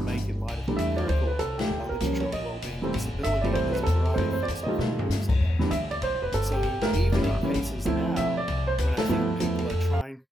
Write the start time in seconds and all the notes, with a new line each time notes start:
Already playing: G1 B2 E3 G3 D4 C5
0.06 snare
0.17 closed hi-hat
0.48 C2, kick, ride
0.68 E3 G3 A3 D4, ride
0.77 E2 E5, kick, hi-hat pedal, ride
0.96 D5, ride
1.08 D2 C5, kick, ride
1.27 B4
1.39 C2 A4, kick, hi-hat pedal, ride
1.58 G4, snare, ride
1.69 D#2
1.80 C#2
1.89 A#1 A#4
2.00 C#2 F3 G3 A#3 C#4, kick, hi-hat pedal, ride
2.20 C#5, ride
2.32 A#1 D#5, kick, ride
2.62 F1, kick, hi-hat pedal, ride
2.82 E3 G3 A3 C4
2.94 A1, kick, ride
3.04 F1
3.13 E1
3.23 G1 E5, kick, hi-hat pedal, ride
3.41 E3 G3 A3 D5, ride
3.46 C4
3.53 C2 C5, kick, ride
3.72 B4, ride
3.83 E2 A4, kick, hi-hat pedal, ride
4.05 ride
4.14 F#2 E3 G#3 A3 C4 C5, kick
4.18 ride
4.33 C5
4.43 D5
4.48 E2, kick, hi-hat pedal, ride
4.63 D#3 D#5
4.68 G3 A3 F4
4.78 B2, snare
4.99 floor tom
5.09 G2, snare, hi-hat pedal
5.29 kick, crash
5.40 E2, kick
5.59 E3 G3 B3 D4, snare
5.71 D2 E5, kick, hi-hat pedal, ride
5.91 D5, ride
6.02 B1 C5, kick, ride
6.12 G1
6.22 E1 B4
6.32 G1 A4, kick, hi-hat pedal, ride
6.52 G4, ride
6.63 A1, kick, ride
6.81 A#4, snare, ride
6.93 F1, hi-hat pedal
7.12 E3 G3 A#3 C#4 D5, snare, ride
7.23 G1 E5, kick, ride
7.43 E3 G3 A#3 C#4, muted upright bass stroke
7.54 A#1, kick, hi-hat pedal, ride
7.66 A1
7.75 G1
7.85 D2 F3 A3 C4 E4, kick, ride
8.16 B1 E5, kick, hi-hat pedal, ride
8.37 D5
8.48 C2, kick, ride
8.67 C5
8.78 D2 B4, kick, hi-hat pedal, ride
8.97 A4, muted upright bass stroke, snare, ride
9.09 G2 F3 A3 B3 E4
9.40 E2 F3 A3 B3 E4, kick, hi-hat pedal, ride
9.59 ride
9.70 F2, kick, ride
9.93 F5